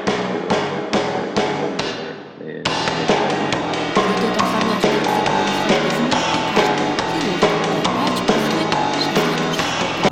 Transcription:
0.07 0.35 B1 medium
0.07 kick loud
0.07 snare loud
0.07 open hi-hat medium
0.50 0.78 G1 medium
0.50 kick loud
0.50 snare loud
0.50 open hi-hat medium
0.93 1.21 E1 loud
0.93 kick loud
0.93 snare loud
0.93 open hi-hat medium
1.36 1.64 G1 medium
1.36 kick loud
1.36 snare loud
1.36 open hi-hat medium
1.79 kick loud
1.79 crash medium
2.65 3.03 E1 medium
2.65 kick loud
2.65 crash loud
2.87 kick loud
2.87 ride medium
3.08 3.46 G1 medium
3.08 snare loud
3.08 ride loud
3.30 ride medium
3.52 3.89 E1 medium
3.52 kick loud
3.52 ride loud
3.73 ride medium
3.95 4.33 B1 medium
3.95 snare loud
3.95 ride loud
4.17 ride medium
4.39 4.76 B1 loud
4.39 kick loud
4.39 ride loud
4.61 kick medium
4.61 ride medium
4.83 5.02 D2 medium
4.83 snare loud
4.83 ride loud
5.04 5.23 F#1 medium
5.04 ride medium
5.26 5.63 G1 loud
5.26 kick loud
5.26 ride loud
5.47 ride medium
5.69 6.05 D#2 medium
5.69 snare loud
5.69 ride loud
5.90 ride medium
6.11 6.49 E1 loud
6.11 kick loud
6.11 crash loud
6.34 kick medium
6.34 ride medium
6.56 6.92 G1 medium
6.56 snare loud
6.56 ride loud
6.77 ride medium
6.98 7.35 E1 medium
6.98 kick loud
6.98 ride loud
7.21 ride medium
7.42 7.79 A1 loud
7.42 snare loud
7.42 ride loud
7.64 ride medium
7.84 8.22 B1 loud
7.84 kick loud
7.84 ride loud
8.07 kick medium
8.07 ride medium
8.28 8.47 D2 medium
8.28 snare loud
8.28 ride loud
8.50 8.68 A1 medium
8.50 ride medium
8.72 9.09 G1 medium
8.72 kick loud
8.72 ride loud
8.93 ride medium
9.15 9.52 E2 medium
9.15 snare loud
9.15 ride loud
9.38 ride medium
9.59 9.95 E1 medium
9.59 kick loud
9.59 crash loud
9.81 kick medium
9.81 ride medium
10.02 10.09 G1 medium
10.02 snare loud
10.02 ride loud

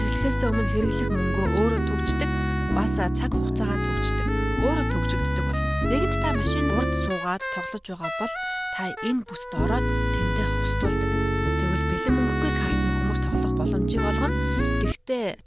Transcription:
0.00 0.17 A1 medium
0.00 0.70 B3 medium
0.00 0.70 C#4 medium
0.00 0.71 E4 medium
0.00 0.52 B4 medium
0.00 0.71 G#5 medium
0.20 0.80 G#1 medium
0.52 0.76 C#5 medium
0.79 1.38 A3 medium
0.79 1.39 C#4 medium
0.79 0.86 C#5 medium
0.83 1.42 F#1 medium
0.83 1.39 E4 medium
0.83 1.40 G#4 medium
0.83 1.09 B4 medium
1.10 1.17 D#5 medium
1.16 1.48 C#5 medium
1.44 2.05 D2 medium
1.44 1.73 A3 medium
1.44 1.73 C4 medium
1.44 1.74 E4 medium
1.44 1.74 F4 medium
1.44 1.79 A4 medium
1.75 2.04 A3 medium
1.75 2.05 C4 medium
1.75 2.05 E4 medium
1.75 3.39 F#4 medium
1.75 2.06 G4 medium
2.06 2.67 C#2 medium
2.06 2.70 G#3 medium
2.06 2.70 B3 medium
2.06 2.71 D#4 medium
2.06 2.70 E4 medium
2.68 3.30 C2 medium
2.68 3.26 G3 medium
2.68 3.26 A#3 medium
2.68 3.27 D4 medium
2.68 3.27 E4 loud
3.31 3.92 B1 medium
3.31 4.16 A3 medium
3.31 4.17 C#4 medium
3.31 4.17 D#4 medium
3.31 4.18 F#4 loud
3.65 4.30 G#4 loud
3.95 4.55 G#1 medium
4.25 4.54 A3 medium
4.25 4.55 C#4 medium
4.25 4.55 D#4 medium
4.25 4.56 G#4 medium
4.25 4.92 A4 medium
4.56 5.17 A1 loud
4.56 5.69 B3 medium
4.56 5.70 C#4 medium
4.56 5.71 E4 medium
4.56 5.71 G#5 medium
4.90 5.52 B4 medium
5.20 5.80 C#2 medium
5.53 5.87 D#5 medium
5.81 6.42 F#1 medium
5.81 6.38 A3 medium
5.81 6.39 C#4 medium
5.81 6.39 E4 medium
5.81 6.40 G#4 medium
5.81 6.37 E5 loud
6.35 6.49 C#5 medium
6.44 7.05 D2 medium
6.44 6.73 C4 medium
6.44 6.73 E4 medium
6.44 6.74 F4 medium
6.44 6.74 A4 medium
6.44 7.09 D5 loud
6.75 7.04 C4 medium
6.75 7.05 E4 medium
6.75 7.05 F4 medium
6.75 7.06 C5 medium
7.10 7.24 C#5 loud
7.41 7.74 C5 medium
8.04 8.37 E5 loud
8.36 8.96 F#5 loud
8.97 9.11 A4 medium
9.28 10.86 B4 loud
9.57 10.18 A1 loud
9.57 10.70 B3 medium
9.57 10.70 C#4 medium
9.57 10.71 E4 medium
9.57 10.71 G#4 medium
10.20 10.80 G#1 medium
10.81 11.43 F#1 medium
10.81 11.10 A3 medium
10.81 11.11 C#4 medium
10.81 11.11 E4 medium
10.81 11.12 G#4 medium
10.81 12.11 A4 loud
11.12 11.41 A3 medium
11.12 11.42 C#4 medium
11.12 11.43 E4 medium
11.12 11.43 G#4 medium
11.44 11.93 D2 medium
11.44 12.01 C4 medium
11.44 12.01 E4 medium
11.44 12.02 F4 medium
11.44 12.03 A4 medium
11.96 muted fretless electric bass stroke medium
12.06 12.67 C#2 loud
12.06 12.70 B3 medium
12.06 12.70 D#4 medium
12.06 12.70 E4 medium
12.06 13.70 F#4 loud
12.06 12.71 G#4 medium
12.69 13.30 C2 loud
12.69 13.28 G3 medium
12.69 13.26 A#3 medium
12.69 13.26 D4 medium
12.69 13.27 E4 medium
13.31 13.92 B1 loud
13.31 13.60 A3 medium
13.31 13.61 C#4 medium
13.31 13.61 D#4 medium
13.31 13.62 F#4 loud
13.63 13.92 A3 medium
13.63 13.92 C#4 medium
13.63 13.93 D#4 medium
13.63 13.93 G#4 medium
13.94 14.55 C#2 medium
13.94 14.51 A3 medium
13.94 14.52 C#4 medium
13.94 14.52 D#4 medium
13.94 14.53 F#4 medium
13.94 14.30 A4 loud
14.28 14.61 B4 loud
14.56 14.92 A1 loud
14.56 14.92 B3 medium
14.56 14.92 C#4 medium
14.56 14.92 E4 medium
14.56 14.92 G#4 medium
14.56 14.84 C#5 loud
14.85 14.92 D#5 medium

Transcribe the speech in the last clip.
эхлэхээс өмнө хэрэглэх мөнгөө өөрөө түгждэг, бас цаг хугацаагаа түгждэг. Өөрөө түгжигддэг болно. Нэгэнт та машин урд суугаад тоглож байгаа бол та энэ бүст ороод тэндээ ховстуулдаг. Тэгвэл бэлэн мөнгөгүй карт нь хүмүүс тоглох боломжийг олгоно. Гэхдээ